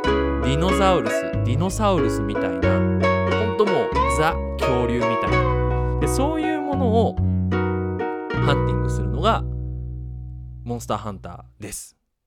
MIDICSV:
0, 0, Header, 1, 4, 480
1, 0, Start_track
1, 0, Key_signature, 5, "major"
1, 0, Tempo, 644468
1, 41, Time_signature, 4, 2, 24, 8
1, 2921, Tempo, 689655
1, 4361, Tempo, 764331
1, 5321, Tempo, 851064
1, 7694, End_track
2, 0, Start_track
2, 0, Title_t, "Resonator guitar played with a steel bar"
2, 0, Program_c, 0, 25
2, 28, Note_on_c, 0, 71, 91
2, 60, Note_on_c, 0, 68, 74
2, 499, Note_off_c, 0, 68, 0
2, 506, Note_off_c, 0, 71, 0
2, 509, Note_on_c, 0, 73, 85
2, 531, Note_on_c, 0, 68, 69
2, 779, Note_off_c, 0, 68, 0
2, 791, Note_on_c, 0, 76, 85
2, 794, Note_off_c, 0, 73, 0
2, 813, Note_on_c, 0, 73, 67
2, 1230, Note_off_c, 0, 76, 0
2, 1230, Note_on_c, 0, 75, 85
2, 1445, Note_off_c, 0, 75, 0
2, 1456, Note_off_c, 0, 73, 0
2, 2255, Note_on_c, 0, 70, 67
2, 2260, Note_on_c, 0, 73, 98
2, 2435, Note_off_c, 0, 70, 0
2, 2436, Note_off_c, 0, 73, 0
2, 2466, Note_on_c, 0, 66, 64
2, 2469, Note_on_c, 0, 70, 86
2, 2708, Note_off_c, 0, 66, 0
2, 2726, Note_off_c, 0, 70, 0
2, 2731, Note_on_c, 0, 66, 68
2, 2735, Note_on_c, 0, 70, 90
2, 2917, Note_off_c, 0, 66, 0
2, 2932, Note_off_c, 0, 70, 0
2, 2939, Note_on_c, 0, 70, 77
2, 2945, Note_on_c, 0, 73, 100
2, 3367, Note_off_c, 0, 70, 0
2, 3400, Note_off_c, 0, 73, 0
2, 3403, Note_on_c, 0, 70, 80
2, 3409, Note_on_c, 0, 75, 99
2, 3646, Note_off_c, 0, 70, 0
2, 3676, Note_off_c, 0, 75, 0
2, 3679, Note_on_c, 0, 70, 74
2, 3689, Note_on_c, 0, 73, 91
2, 3862, Note_off_c, 0, 70, 0
2, 3886, Note_off_c, 0, 73, 0
2, 3892, Note_on_c, 0, 66, 69
2, 3899, Note_on_c, 0, 72, 93
2, 4018, Note_off_c, 0, 72, 0
2, 4018, Note_on_c, 0, 71, 93
2, 5307, Note_off_c, 0, 66, 0
2, 5311, Note_off_c, 0, 71, 0
2, 7694, End_track
3, 0, Start_track
3, 0, Title_t, "Ukulele"
3, 0, Program_c, 1, 24
3, 51, Note_on_c, 1, 68, 75
3, 53, Note_on_c, 1, 61, 75
3, 53, Note_on_c, 1, 64, 86
3, 61, Note_on_c, 1, 71, 81
3, 306, Note_off_c, 1, 71, 0
3, 310, Note_off_c, 1, 64, 0
3, 315, Note_on_c, 1, 71, 57
3, 318, Note_off_c, 1, 68, 0
3, 319, Note_off_c, 1, 61, 0
3, 319, Note_on_c, 1, 64, 53
3, 330, Note_on_c, 1, 61, 44
3, 512, Note_on_c, 1, 68, 57
3, 515, Note_off_c, 1, 61, 0
3, 516, Note_off_c, 1, 64, 0
3, 517, Note_off_c, 1, 71, 0
3, 524, Note_on_c, 1, 61, 67
3, 525, Note_on_c, 1, 64, 64
3, 526, Note_on_c, 1, 71, 67
3, 774, Note_off_c, 1, 71, 0
3, 780, Note_off_c, 1, 64, 0
3, 783, Note_on_c, 1, 71, 53
3, 788, Note_off_c, 1, 68, 0
3, 789, Note_on_c, 1, 64, 49
3, 790, Note_off_c, 1, 61, 0
3, 799, Note_on_c, 1, 61, 45
3, 1471, Note_off_c, 1, 71, 0
3, 1472, Note_off_c, 1, 61, 0
3, 1473, Note_on_c, 1, 68, 70
3, 1474, Note_off_c, 1, 64, 0
3, 1475, Note_on_c, 1, 61, 75
3, 1477, Note_on_c, 1, 64, 74
3, 1485, Note_on_c, 1, 71, 83
3, 1740, Note_off_c, 1, 71, 0
3, 1746, Note_off_c, 1, 68, 0
3, 1747, Note_off_c, 1, 61, 0
3, 1748, Note_off_c, 1, 64, 0
3, 1749, Note_on_c, 1, 71, 67
3, 1756, Note_on_c, 1, 64, 59
3, 1766, Note_on_c, 1, 61, 50
3, 1944, Note_off_c, 1, 64, 0
3, 1950, Note_off_c, 1, 61, 0
3, 1953, Note_on_c, 1, 64, 88
3, 1954, Note_off_c, 1, 71, 0
3, 1956, Note_on_c, 1, 70, 90
3, 1961, Note_on_c, 1, 66, 91
3, 1961, Note_on_c, 1, 73, 104
3, 2225, Note_off_c, 1, 73, 0
3, 2226, Note_off_c, 1, 64, 0
3, 2227, Note_off_c, 1, 70, 0
3, 2230, Note_off_c, 1, 66, 0
3, 2234, Note_on_c, 1, 73, 56
3, 2239, Note_on_c, 1, 66, 50
3, 2246, Note_on_c, 1, 64, 47
3, 2428, Note_off_c, 1, 73, 0
3, 2431, Note_off_c, 1, 64, 0
3, 2431, Note_on_c, 1, 70, 67
3, 2432, Note_off_c, 1, 66, 0
3, 2440, Note_on_c, 1, 64, 64
3, 2441, Note_on_c, 1, 66, 72
3, 2448, Note_on_c, 1, 73, 73
3, 2704, Note_off_c, 1, 73, 0
3, 2708, Note_off_c, 1, 70, 0
3, 2711, Note_off_c, 1, 66, 0
3, 2712, Note_off_c, 1, 64, 0
3, 2713, Note_on_c, 1, 73, 59
3, 2720, Note_on_c, 1, 66, 52
3, 2724, Note_on_c, 1, 64, 49
3, 3387, Note_off_c, 1, 73, 0
3, 3392, Note_off_c, 1, 64, 0
3, 3394, Note_on_c, 1, 70, 60
3, 3401, Note_on_c, 1, 64, 64
3, 3406, Note_off_c, 1, 66, 0
3, 3409, Note_on_c, 1, 66, 67
3, 3409, Note_on_c, 1, 73, 70
3, 3654, Note_off_c, 1, 73, 0
3, 3660, Note_off_c, 1, 70, 0
3, 3661, Note_off_c, 1, 66, 0
3, 3663, Note_on_c, 1, 73, 55
3, 3664, Note_off_c, 1, 64, 0
3, 3670, Note_on_c, 1, 66, 46
3, 3680, Note_on_c, 1, 64, 46
3, 3864, Note_off_c, 1, 66, 0
3, 3864, Note_on_c, 1, 71, 77
3, 3867, Note_off_c, 1, 73, 0
3, 3868, Note_on_c, 1, 63, 85
3, 3869, Note_off_c, 1, 64, 0
3, 3872, Note_on_c, 1, 66, 74
3, 4144, Note_off_c, 1, 71, 0
3, 4146, Note_off_c, 1, 63, 0
3, 4148, Note_off_c, 1, 66, 0
3, 4161, Note_on_c, 1, 66, 52
3, 4162, Note_on_c, 1, 63, 47
3, 4368, Note_off_c, 1, 63, 0
3, 4368, Note_off_c, 1, 66, 0
3, 4376, Note_on_c, 1, 63, 63
3, 4376, Note_on_c, 1, 71, 60
3, 4382, Note_on_c, 1, 66, 66
3, 4628, Note_off_c, 1, 66, 0
3, 4632, Note_off_c, 1, 63, 0
3, 4632, Note_off_c, 1, 71, 0
3, 4636, Note_on_c, 1, 66, 60
3, 4640, Note_on_c, 1, 63, 52
3, 5317, Note_off_c, 1, 63, 0
3, 5317, Note_on_c, 1, 71, 73
3, 5319, Note_on_c, 1, 63, 75
3, 5323, Note_off_c, 1, 66, 0
3, 5325, Note_on_c, 1, 66, 82
3, 5325, Note_on_c, 1, 70, 75
3, 5580, Note_off_c, 1, 70, 0
3, 5582, Note_off_c, 1, 71, 0
3, 5583, Note_off_c, 1, 63, 0
3, 5586, Note_off_c, 1, 66, 0
3, 5587, Note_on_c, 1, 70, 56
3, 5593, Note_on_c, 1, 66, 52
3, 5600, Note_on_c, 1, 63, 49
3, 5755, Note_off_c, 1, 70, 0
3, 5761, Note_on_c, 1, 70, 82
3, 5793, Note_off_c, 1, 63, 0
3, 5793, Note_off_c, 1, 66, 0
3, 5800, Note_on_c, 1, 63, 75
3, 5829, Note_on_c, 1, 66, 92
3, 5857, Note_on_c, 1, 71, 92
3, 7694, Note_off_c, 1, 63, 0
3, 7694, Note_off_c, 1, 66, 0
3, 7694, Note_off_c, 1, 70, 0
3, 7694, Note_off_c, 1, 71, 0
3, 7694, End_track
4, 0, Start_track
4, 0, Title_t, "Upright bass"
4, 0, Program_c, 2, 32
4, 35, Note_on_c, 2, 37, 98
4, 659, Note_off_c, 2, 37, 0
4, 992, Note_on_c, 2, 32, 99
4, 1171, Note_off_c, 2, 32, 0
4, 1263, Note_on_c, 2, 32, 77
4, 1709, Note_off_c, 2, 32, 0
4, 1953, Note_on_c, 2, 42, 96
4, 2581, Note_off_c, 2, 42, 0
4, 2920, Note_on_c, 2, 37, 101
4, 3091, Note_off_c, 2, 37, 0
4, 3182, Note_on_c, 2, 37, 81
4, 3625, Note_off_c, 2, 37, 0
4, 3858, Note_on_c, 2, 35, 104
4, 4504, Note_off_c, 2, 35, 0
4, 4822, Note_on_c, 2, 42, 97
4, 5004, Note_off_c, 2, 42, 0
4, 5102, Note_on_c, 2, 42, 82
4, 5555, Note_off_c, 2, 42, 0
4, 5782, Note_on_c, 2, 35, 95
4, 7518, Note_off_c, 2, 35, 0
4, 7694, End_track
0, 0, End_of_file